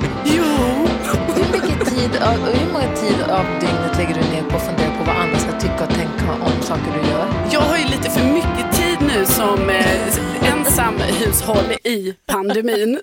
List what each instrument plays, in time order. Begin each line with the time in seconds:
0.00 upright bass G1, steel-string acoustic guitar C3 G3 A#3 E4 G4, clean electric guitar C3 G3, kick, snare
0.08 snare
0.14 steel-string acoustic guitar A#3 E4 G4, tenor saxophone C4, muted upright bass stroke, snare
0.28 clean electric guitar C3 A3, steel-string acoustic guitar G3 A#3 E4 G4, tenor saxophone C4, kick, snare, hi-hat pedal
0.43 steel-string acoustic guitar A#3 E4 G4, snare
0.50 snare
0.56 upright bass A#1, steel-string acoustic guitar C3 G3 A#3 E4 G4, clean electric guitar C3 A#3, tenor saxophone D4, kick, snare
0.71 steel-string acoustic guitar A#3 E4 G4, tenor saxophone E4, muted upright bass stroke, snare
0.85 upright bass C2, clean electric guitar C3 A3, steel-string acoustic guitar G3 A#3 E4 G4, tenor saxophone C4, kick, snare, hi-hat pedal
0.98 steel-string acoustic guitar A#3 E4 G4, muted upright bass stroke, snare
1.05 tenor saxophone D4
1.12 upright bass E2, steel-string acoustic guitar C3 G3 A#3 E4 G4, clean electric guitar C3 G3, tenor saxophone E4, kick, snare
1.20 snare
1.26 steel-string acoustic guitar A#3 E4 G4, muted upright bass stroke, snare
1.40 upright bass D2, clean electric guitar C3 A3, steel-string acoustic guitar G3 A#3 E4 G4, kick, snare, hi-hat pedal
1.54 steel-string acoustic guitar A#3 E4 G4, snare
1.63 snare
1.69 upright bass E2, steel-string acoustic guitar C3 G3 A#3 E4 G4, clean electric guitar C3 A#3, kick, snare
1.83 steel-string acoustic guitar A#3 E4 G4, snare
1.96 upright bass G2, clean electric guitar C3 A3, steel-string acoustic guitar G3 A#3 E4 G4, kick, snare, hi-hat pedal
2.11 steel-string acoustic guitar A#3 E4 G4, snare
2.24 upright bass F2, clean electric guitar F2 C3, steel-string acoustic guitar F3 C4 D#4 A4, kick, snare, splash
2.33 snare
2.39 steel-string acoustic guitar C4 D#4 A4, tenor saxophone C4, snare
2.52 clean electric guitar F2 D3, upright bass F#2, steel-string acoustic guitar F3 C4 D#4 A4, tenor saxophone C4, kick, snare, hi-hat pedal
2.67 steel-string acoustic guitar C4 D#4 A4, snare
2.74 snare
2.81 clean electric guitar F2 D#3, steel-string acoustic guitar F3 C4 D#4 A4, tenor saxophone D4, kick, snare
2.95 steel-string acoustic guitar C4 D#4 A4, snare
3.09 clean electric guitar F2 D3, upright bass G#2, steel-string acoustic guitar F3 C4 D#4 A4, tenor saxophone D#4, kick, snare, hi-hat pedal
3.23 steel-string acoustic guitar C4 D#4 A4, muted upright bass stroke, snare
3.36 clean electric guitar F2 C3, upright bass A2, steel-string acoustic guitar F3 C4 D#4 A4, tenor saxophone D#4, kick, snare
3.43 snare
3.50 steel-string acoustic guitar C4 D#4 A4, snare
3.65 clean electric guitar F2 D3, upright bass G2, steel-string acoustic guitar F3 C4 D#4 A4, tenor saxophone F4, kick, snare, hi-hat pedal
3.79 steel-string acoustic guitar C4 D#4 A4, muted upright bass stroke, snare
3.86 snare
3.91 clean electric guitar F2 D#3, upright bass F2, steel-string acoustic guitar F3 C4 D#4 A4, kick, snare
4.06 steel-string acoustic guitar C4 D#4 A4, snare
4.21 clean electric guitar F2 D3, steel-string acoustic guitar F3 C4 D#4 A4, kick, snare, hi-hat pedal
4.35 steel-string acoustic guitar C4 D#4 A4, muted upright bass stroke, snare
4.49 upright bass C2, clean electric guitar C3 G3, steel-string acoustic guitar C3 G3 A#3 E4 G4, tenor saxophone E4, kick, snare
4.63 steel-string acoustic guitar A#3 E4 G4, muted upright bass stroke, snare
4.77 upright bass A#1, clean electric guitar C3 A3, steel-string acoustic guitar G3 A#3 E4 G4, tenor saxophone G4, kick, snare, hi-hat pedal
4.92 steel-string acoustic guitar A#3 E4 G4, muted upright bass stroke, snare
4.99 snare
5.05 upright bass A1, steel-string acoustic guitar C3 G3 A#3 E4 G4, clean electric guitar C3 A#3, tenor saxophone A4, kick, snare
5.20 steel-string acoustic guitar A#3 E4 G4, muted upright bass stroke, snare
5.33 upright bass A#1, clean electric guitar C3 A3, steel-string acoustic guitar G3 A#3 E4 G4, tenor saxophone G4, kick, snare, hi-hat pedal
5.48 steel-string acoustic guitar A#3 E4 G4, tenor saxophone E4, muted upright bass stroke, snare
5.61 upright bass C2, clean electric guitar C3 G3, steel-string acoustic guitar C3 G3 A#3 E4 G4, tenor saxophone E4, kick, snare
5.75 steel-string acoustic guitar A#3 E4 G4, muted upright bass stroke, snare
5.89 upright bass D2, clean electric guitar C3 A3, steel-string acoustic guitar G3 A#3 E4 G4, kick, snare, hi-hat pedal
6.04 steel-string acoustic guitar E4 G4, snare
6.08 steel-string acoustic guitar A#3, snare
6.18 upright bass E2, steel-string acoustic guitar C3 G3 A#3 E4 G4, clean electric guitar C3 A#3, kick, snare
6.32 steel-string acoustic guitar A#3 E4 G4, muted upright bass stroke, snare
6.46 upright bass F2, clean electric guitar C3 A3, steel-string acoustic guitar G3 A#3 E4 G4, kick, snare, hi-hat pedal
6.61 steel-string acoustic guitar A#3 E4 G4, snare
6.75 upright bass G2, steel-string acoustic guitar G2 D3 F3 B3 F4 G4, clean electric guitar G2 D3, kick, snare
6.82 snare
6.89 steel-string acoustic guitar F3 B3 F4 G4, tenor saxophone D4, muted upright bass stroke, snare
7.03 clean electric guitar G2 E3, steel-string acoustic guitar F3 B3 F4 G4, tenor saxophone D4, kick, snare, hi-hat pedal
7.17 steel-string acoustic guitar F3 B3 F4 G4, muted upright bass stroke, snare
7.25 snare
7.31 upright bass F2, steel-string acoustic guitar G2 D3 F3 B3 F4 G4, clean electric guitar G2 F3, tenor saxophone E4, kick, snare
7.45 steel-string acoustic guitar F3 B3 F4 G4, snare
7.59 upright bass D2, clean electric guitar G2 E3, steel-string acoustic guitar F3 B3 F4 G4, tenor saxophone F4, kick, snare, hi-hat pedal
7.74 steel-string acoustic guitar F3 B3 F4 G4, snare
7.88 steel-string acoustic guitar G2 D3 F3 B3 F4 G4, upright bass G2, clean electric guitar G2 D3, kick, snare
7.95 snare
8.01 steel-string acoustic guitar F3 B3 F4 G4, tenor saxophone E4, muted upright bass stroke, snare
8.15 upright bass F2, clean electric guitar G2 E3, steel-string acoustic guitar F3 B3 F4 G4, tenor saxophone E4, kick, snare, hi-hat pedal
8.29 steel-string acoustic guitar F3 B3 F4 G4, snare
8.37 snare
8.43 upright bass D2, steel-string acoustic guitar G2 D3 F3 B3 F4 G4, clean electric guitar G2 F3, tenor saxophone F4, kick, snare
8.57 steel-string acoustic guitar F3 B3 F4 G4, snare
8.70 upright bass B1, clean electric guitar G2 E3, steel-string acoustic guitar F3 B3 F4 G4, tenor saxophone G4, kick, snare, hi-hat pedal
8.84 steel-string acoustic guitar F3 B3 F4 G4, snare
8.98 upright bass C2, steel-string acoustic guitar C3 G3 A#3 E4 G4, clean electric guitar C3 G3, kick, snare
9.14 steel-string acoustic guitar A#3 E4 G4, tenor saxophone C4, snare
9.28 upright bass A1, clean electric guitar C3 A3, steel-string acoustic guitar G3 A#3 E4 G4, tenor saxophone C4, kick, snare, hi-hat pedal
9.42 steel-string acoustic guitar A#3 E4 G4, muted upright bass stroke, snare
9.50 snare
9.56 upright bass A#1, steel-string acoustic guitar C3 G3 A#3 E4 G4, clean electric guitar C3 A#3, tenor saxophone D4, kick, snare
9.69 steel-string acoustic guitar A#3 E4 G4, muted upright bass stroke, snare
9.83 upright bass C2, clean electric guitar C3 A3, steel-string acoustic guitar G3 A#3 E4 G4, tenor saxophone E4, kick, snare, hi-hat pedal
9.97 steel-string acoustic guitar A#3 E4 G4, muted upright bass stroke, snare
10.11 upright bass G1, steel-string acoustic guitar G2 D3 F3 B3 F4 G4, clean electric guitar G2 D3, tenor saxophone B3, kick, snare
10.26 steel-string acoustic guitar F3 B3 F4 G4, muted upright bass stroke, snare
10.40 upright bass A1, clean electric guitar G2 E3, steel-string acoustic guitar F3 B3 F4 G4, kick, snare, hi-hat pedal
10.54 steel-string acoustic guitar F3 B3 F4 G4, muted upright bass stroke, snare
10.63 snare
10.68 upright bass B1, steel-string acoustic guitar G2 D3 F3 B3 F4 G4, clean electric guitar G2 F3, kick, snare
10.82 steel-string acoustic guitar F3 B3 F4 G4, muted upright bass stroke, snare
10.96 upright bass D2, clean electric guitar G2 E3, steel-string acoustic guitar F3 B3 F4 G4, kick, snare, hi-hat pedal
11.10 steel-string acoustic guitar F3 B3 F4 G4, snare
11.25 upright bass C2, steel-string acoustic guitar C3 G3 A#3 E4 G4, kick, snare
11.39 steel-string acoustic guitar A#3 E4 G4, tenor saxophone C4, muted upright bass stroke, snare
11.53 upright bass D2, steel-string acoustic guitar G3 A#3 E4 G4, tenor saxophone C4, kick, snare, hi-hat pedal
11.67 steel-string acoustic guitar A#3 E4 G4, snare